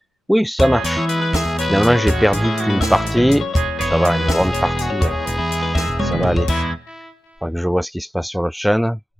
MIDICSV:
0, 0, Header, 1, 6, 480
1, 0, Start_track
1, 0, Key_signature, 4, "major"
1, 0, Tempo, 490998
1, 596, Time_signature, 6, 3, 24, 8
1, 8175, End_track
2, 0, Start_track
2, 0, Title_t, "Clean electric guitar"
2, 0, Program_c, 0, 27
2, 588, Note_on_c, 0, 73, 82
2, 826, Note_off_c, 0, 73, 0
2, 830, Note_on_c, 0, 71, 65
2, 952, Note_off_c, 0, 71, 0
2, 958, Note_on_c, 0, 64, 68
2, 1189, Note_off_c, 0, 64, 0
2, 1193, Note_on_c, 0, 71, 64
2, 1308, Note_off_c, 0, 71, 0
2, 1312, Note_on_c, 0, 76, 72
2, 1549, Note_off_c, 0, 76, 0
2, 1552, Note_on_c, 0, 73, 70
2, 1675, Note_off_c, 0, 73, 0
2, 1675, Note_on_c, 0, 71, 63
2, 1789, Note_off_c, 0, 71, 0
2, 1789, Note_on_c, 0, 68, 72
2, 1909, Note_off_c, 0, 68, 0
2, 1913, Note_on_c, 0, 73, 62
2, 2014, Note_off_c, 0, 73, 0
2, 2026, Note_on_c, 0, 73, 84
2, 2266, Note_off_c, 0, 73, 0
2, 2266, Note_on_c, 0, 71, 70
2, 2385, Note_off_c, 0, 71, 0
2, 2389, Note_on_c, 0, 64, 61
2, 2629, Note_off_c, 0, 64, 0
2, 2637, Note_on_c, 0, 71, 63
2, 2742, Note_off_c, 0, 71, 0
2, 2746, Note_on_c, 0, 76, 74
2, 2975, Note_off_c, 0, 76, 0
2, 2975, Note_on_c, 0, 73, 64
2, 3102, Note_off_c, 0, 73, 0
2, 3102, Note_on_c, 0, 71, 63
2, 3211, Note_off_c, 0, 71, 0
2, 3215, Note_on_c, 0, 68, 75
2, 3335, Note_on_c, 0, 73, 65
2, 3342, Note_off_c, 0, 68, 0
2, 3447, Note_off_c, 0, 73, 0
2, 3458, Note_on_c, 0, 73, 85
2, 3704, Note_off_c, 0, 73, 0
2, 3706, Note_on_c, 0, 71, 70
2, 3819, Note_on_c, 0, 64, 70
2, 3828, Note_off_c, 0, 71, 0
2, 4064, Note_off_c, 0, 64, 0
2, 4064, Note_on_c, 0, 71, 60
2, 4187, Note_off_c, 0, 71, 0
2, 4188, Note_on_c, 0, 76, 79
2, 4425, Note_off_c, 0, 76, 0
2, 4429, Note_on_c, 0, 73, 70
2, 4542, Note_off_c, 0, 73, 0
2, 4546, Note_on_c, 0, 71, 63
2, 4667, Note_on_c, 0, 68, 72
2, 4668, Note_off_c, 0, 71, 0
2, 4789, Note_off_c, 0, 68, 0
2, 4790, Note_on_c, 0, 73, 68
2, 4887, Note_off_c, 0, 73, 0
2, 4898, Note_on_c, 0, 73, 83
2, 5139, Note_off_c, 0, 73, 0
2, 5139, Note_on_c, 0, 71, 69
2, 5258, Note_off_c, 0, 71, 0
2, 5262, Note_on_c, 0, 64, 62
2, 5495, Note_off_c, 0, 64, 0
2, 5499, Note_on_c, 0, 71, 66
2, 5615, Note_off_c, 0, 71, 0
2, 5619, Note_on_c, 0, 76, 80
2, 5860, Note_off_c, 0, 76, 0
2, 5864, Note_on_c, 0, 73, 65
2, 5988, Note_off_c, 0, 73, 0
2, 5988, Note_on_c, 0, 71, 64
2, 6104, Note_off_c, 0, 71, 0
2, 6104, Note_on_c, 0, 68, 70
2, 6227, Note_on_c, 0, 73, 65
2, 6228, Note_off_c, 0, 68, 0
2, 6347, Note_off_c, 0, 73, 0
2, 6351, Note_on_c, 0, 64, 70
2, 6576, Note_off_c, 0, 64, 0
2, 8175, End_track
3, 0, Start_track
3, 0, Title_t, "Trumpet"
3, 0, Program_c, 1, 56
3, 830, Note_on_c, 1, 73, 91
3, 1047, Note_off_c, 1, 73, 0
3, 1053, Note_on_c, 1, 71, 86
3, 1325, Note_on_c, 1, 68, 88
3, 1339, Note_off_c, 1, 71, 0
3, 1558, Note_off_c, 1, 68, 0
3, 1563, Note_on_c, 1, 71, 95
3, 2055, Note_on_c, 1, 66, 86
3, 2070, Note_off_c, 1, 71, 0
3, 2281, Note_on_c, 1, 68, 77
3, 2296, Note_off_c, 1, 66, 0
3, 2544, Note_on_c, 1, 66, 75
3, 2558, Note_off_c, 1, 68, 0
3, 2749, Note_off_c, 1, 66, 0
3, 2754, Note_on_c, 1, 64, 77
3, 3254, Note_off_c, 1, 64, 0
3, 3712, Note_on_c, 1, 73, 86
3, 3979, Note_on_c, 1, 71, 85
3, 3994, Note_off_c, 1, 73, 0
3, 4227, Note_on_c, 1, 68, 94
3, 4242, Note_off_c, 1, 71, 0
3, 4710, Note_on_c, 1, 66, 80
3, 4725, Note_off_c, 1, 68, 0
3, 4968, Note_on_c, 1, 68, 83
3, 4983, Note_off_c, 1, 66, 0
3, 6142, Note_off_c, 1, 68, 0
3, 6340, Note_on_c, 1, 64, 77
3, 6570, Note_off_c, 1, 64, 0
3, 8175, End_track
4, 0, Start_track
4, 0, Title_t, "Clean electric guitar"
4, 0, Program_c, 2, 27
4, 602, Note_on_c, 2, 40, 65
4, 611, Note_on_c, 2, 56, 56
4, 618, Note_on_c, 2, 68, 64
4, 620, Note_on_c, 2, 63, 54
4, 838, Note_off_c, 2, 68, 0
4, 842, Note_on_c, 2, 68, 56
4, 1061, Note_off_c, 2, 56, 0
4, 1061, Note_on_c, 2, 52, 55
4, 1065, Note_on_c, 2, 56, 50
4, 1290, Note_off_c, 2, 63, 0
4, 1302, Note_on_c, 2, 63, 56
4, 1539, Note_on_c, 2, 47, 58
4, 1545, Note_off_c, 2, 56, 0
4, 1549, Note_on_c, 2, 56, 53
4, 1996, Note_off_c, 2, 47, 0
4, 1997, Note_off_c, 2, 63, 0
4, 2012, Note_on_c, 2, 45, 73
4, 2020, Note_off_c, 2, 56, 0
4, 2024, Note_on_c, 2, 56, 59
4, 2027, Note_on_c, 2, 61, 56
4, 2034, Note_off_c, 2, 40, 0
4, 2042, Note_off_c, 2, 68, 0
4, 2251, Note_off_c, 2, 61, 0
4, 2262, Note_on_c, 2, 61, 53
4, 2482, Note_off_c, 2, 52, 0
4, 2486, Note_on_c, 2, 52, 53
4, 2491, Note_off_c, 2, 56, 0
4, 2495, Note_on_c, 2, 56, 55
4, 2730, Note_off_c, 2, 45, 0
4, 2742, Note_on_c, 2, 45, 63
4, 2977, Note_on_c, 2, 44, 61
4, 2985, Note_off_c, 2, 45, 0
4, 3221, Note_off_c, 2, 44, 0
4, 3225, Note_on_c, 2, 42, 64
4, 3436, Note_off_c, 2, 61, 0
4, 3463, Note_off_c, 2, 42, 0
4, 3467, Note_on_c, 2, 40, 72
4, 3471, Note_off_c, 2, 56, 0
4, 3475, Note_on_c, 2, 56, 59
4, 3481, Note_on_c, 2, 63, 51
4, 3488, Note_on_c, 2, 68, 66
4, 3507, Note_off_c, 2, 52, 0
4, 3699, Note_off_c, 2, 68, 0
4, 3703, Note_on_c, 2, 68, 63
4, 3941, Note_on_c, 2, 52, 57
4, 3946, Note_off_c, 2, 56, 0
4, 3950, Note_on_c, 2, 56, 56
4, 4199, Note_off_c, 2, 63, 0
4, 4203, Note_on_c, 2, 63, 57
4, 4436, Note_on_c, 2, 47, 56
4, 4439, Note_off_c, 2, 56, 0
4, 4443, Note_on_c, 2, 56, 54
4, 4884, Note_off_c, 2, 47, 0
4, 4902, Note_off_c, 2, 40, 0
4, 4906, Note_on_c, 2, 40, 67
4, 4912, Note_off_c, 2, 56, 0
4, 4916, Note_on_c, 2, 56, 52
4, 4925, Note_off_c, 2, 63, 0
4, 4929, Note_on_c, 2, 63, 61
4, 4958, Note_off_c, 2, 52, 0
4, 5150, Note_off_c, 2, 63, 0
4, 5161, Note_on_c, 2, 63, 55
4, 5372, Note_off_c, 2, 56, 0
4, 5377, Note_on_c, 2, 52, 56
4, 5383, Note_on_c, 2, 56, 54
4, 5616, Note_off_c, 2, 63, 0
4, 5628, Note_on_c, 2, 63, 57
4, 5862, Note_off_c, 2, 56, 0
4, 5871, Note_on_c, 2, 47, 58
4, 5878, Note_on_c, 2, 56, 51
4, 6317, Note_off_c, 2, 52, 0
4, 6323, Note_off_c, 2, 63, 0
4, 6324, Note_off_c, 2, 47, 0
4, 6325, Note_off_c, 2, 56, 0
4, 6343, Note_off_c, 2, 40, 0
4, 6355, Note_on_c, 2, 40, 66
4, 6364, Note_on_c, 2, 52, 57
4, 6379, Note_on_c, 2, 56, 56
4, 6382, Note_on_c, 2, 63, 54
4, 6386, Note_off_c, 2, 68, 0
4, 6390, Note_on_c, 2, 68, 44
4, 6570, Note_off_c, 2, 40, 0
4, 6575, Note_off_c, 2, 52, 0
4, 6582, Note_off_c, 2, 56, 0
4, 6585, Note_off_c, 2, 63, 0
4, 6586, Note_off_c, 2, 68, 0
4, 8175, End_track
5, 0, Start_track
5, 0, Title_t, "Picked electric bass"
5, 0, Program_c, 3, 34
5, 580, Note_on_c, 3, 40, 84
5, 695, Note_off_c, 3, 40, 0
5, 821, Note_on_c, 3, 40, 77
5, 936, Note_off_c, 3, 40, 0
5, 942, Note_on_c, 3, 52, 74
5, 1388, Note_off_c, 3, 52, 0
5, 1417, Note_on_c, 3, 40, 77
5, 1641, Note_off_c, 3, 40, 0
5, 1662, Note_on_c, 3, 40, 90
5, 1883, Note_off_c, 3, 40, 0
5, 2025, Note_on_c, 3, 33, 83
5, 2136, Note_off_c, 3, 33, 0
5, 2270, Note_on_c, 3, 33, 80
5, 2379, Note_off_c, 3, 33, 0
5, 2401, Note_on_c, 3, 45, 74
5, 2836, Note_off_c, 3, 45, 0
5, 2864, Note_on_c, 3, 33, 83
5, 3084, Note_off_c, 3, 33, 0
5, 3106, Note_on_c, 3, 33, 88
5, 3325, Note_off_c, 3, 33, 0
5, 3472, Note_on_c, 3, 28, 88
5, 3579, Note_off_c, 3, 28, 0
5, 3715, Note_on_c, 3, 28, 82
5, 3821, Note_off_c, 3, 28, 0
5, 3842, Note_on_c, 3, 40, 77
5, 4277, Note_off_c, 3, 40, 0
5, 4309, Note_on_c, 3, 28, 80
5, 4527, Note_off_c, 3, 28, 0
5, 4548, Note_on_c, 3, 28, 85
5, 4766, Note_off_c, 3, 28, 0
5, 4905, Note_on_c, 3, 28, 88
5, 5016, Note_off_c, 3, 28, 0
5, 5155, Note_on_c, 3, 28, 77
5, 5258, Note_off_c, 3, 28, 0
5, 5264, Note_on_c, 3, 40, 80
5, 5709, Note_off_c, 3, 40, 0
5, 5747, Note_on_c, 3, 28, 76
5, 5967, Note_off_c, 3, 28, 0
5, 5988, Note_on_c, 3, 28, 85
5, 6208, Note_off_c, 3, 28, 0
5, 6336, Note_on_c, 3, 40, 80
5, 6568, Note_off_c, 3, 40, 0
5, 8175, End_track
6, 0, Start_track
6, 0, Title_t, "Drums"
6, 581, Note_on_c, 9, 42, 76
6, 584, Note_on_c, 9, 36, 100
6, 679, Note_off_c, 9, 42, 0
6, 681, Note_off_c, 9, 36, 0
6, 824, Note_on_c, 9, 42, 61
6, 921, Note_off_c, 9, 42, 0
6, 1065, Note_on_c, 9, 42, 59
6, 1162, Note_off_c, 9, 42, 0
6, 1304, Note_on_c, 9, 36, 70
6, 1311, Note_on_c, 9, 42, 73
6, 1318, Note_on_c, 9, 38, 100
6, 1402, Note_off_c, 9, 36, 0
6, 1409, Note_off_c, 9, 42, 0
6, 1415, Note_off_c, 9, 38, 0
6, 1548, Note_on_c, 9, 42, 59
6, 1646, Note_off_c, 9, 42, 0
6, 1788, Note_on_c, 9, 42, 63
6, 1886, Note_off_c, 9, 42, 0
6, 2025, Note_on_c, 9, 36, 98
6, 2032, Note_on_c, 9, 42, 86
6, 2123, Note_off_c, 9, 36, 0
6, 2129, Note_off_c, 9, 42, 0
6, 2278, Note_on_c, 9, 42, 62
6, 2376, Note_off_c, 9, 42, 0
6, 2517, Note_on_c, 9, 42, 55
6, 2615, Note_off_c, 9, 42, 0
6, 2747, Note_on_c, 9, 36, 72
6, 2751, Note_on_c, 9, 42, 71
6, 2758, Note_on_c, 9, 38, 102
6, 2845, Note_off_c, 9, 36, 0
6, 2849, Note_off_c, 9, 42, 0
6, 2856, Note_off_c, 9, 38, 0
6, 2995, Note_on_c, 9, 42, 59
6, 3093, Note_off_c, 9, 42, 0
6, 3239, Note_on_c, 9, 42, 58
6, 3337, Note_off_c, 9, 42, 0
6, 3473, Note_on_c, 9, 36, 102
6, 3479, Note_on_c, 9, 42, 79
6, 3571, Note_off_c, 9, 36, 0
6, 3577, Note_off_c, 9, 42, 0
6, 3720, Note_on_c, 9, 42, 53
6, 3817, Note_off_c, 9, 42, 0
6, 3959, Note_on_c, 9, 42, 53
6, 4057, Note_off_c, 9, 42, 0
6, 4190, Note_on_c, 9, 36, 76
6, 4194, Note_on_c, 9, 42, 71
6, 4201, Note_on_c, 9, 38, 100
6, 4288, Note_off_c, 9, 36, 0
6, 4292, Note_off_c, 9, 42, 0
6, 4299, Note_off_c, 9, 38, 0
6, 4440, Note_on_c, 9, 42, 52
6, 4538, Note_off_c, 9, 42, 0
6, 4679, Note_on_c, 9, 42, 54
6, 4776, Note_off_c, 9, 42, 0
6, 4904, Note_on_c, 9, 42, 83
6, 4907, Note_on_c, 9, 36, 106
6, 5002, Note_off_c, 9, 42, 0
6, 5004, Note_off_c, 9, 36, 0
6, 5151, Note_on_c, 9, 42, 57
6, 5249, Note_off_c, 9, 42, 0
6, 5393, Note_on_c, 9, 42, 57
6, 5491, Note_off_c, 9, 42, 0
6, 5625, Note_on_c, 9, 36, 70
6, 5635, Note_on_c, 9, 38, 55
6, 5722, Note_off_c, 9, 36, 0
6, 5733, Note_off_c, 9, 38, 0
6, 5860, Note_on_c, 9, 47, 67
6, 5957, Note_off_c, 9, 47, 0
6, 5980, Note_on_c, 9, 45, 58
6, 6078, Note_off_c, 9, 45, 0
6, 6092, Note_on_c, 9, 43, 81
6, 6190, Note_off_c, 9, 43, 0
6, 6222, Note_on_c, 9, 36, 67
6, 6319, Note_off_c, 9, 36, 0
6, 6334, Note_on_c, 9, 49, 85
6, 6342, Note_on_c, 9, 36, 90
6, 6432, Note_off_c, 9, 49, 0
6, 6440, Note_off_c, 9, 36, 0
6, 8175, End_track
0, 0, End_of_file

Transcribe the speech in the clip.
Oui, ça marche. Finalement, j'ai perdu qu'une partie, ça va, une grande partie, euh, ça va aller. Faudra que je vois ce qui se passe sur le chaîne.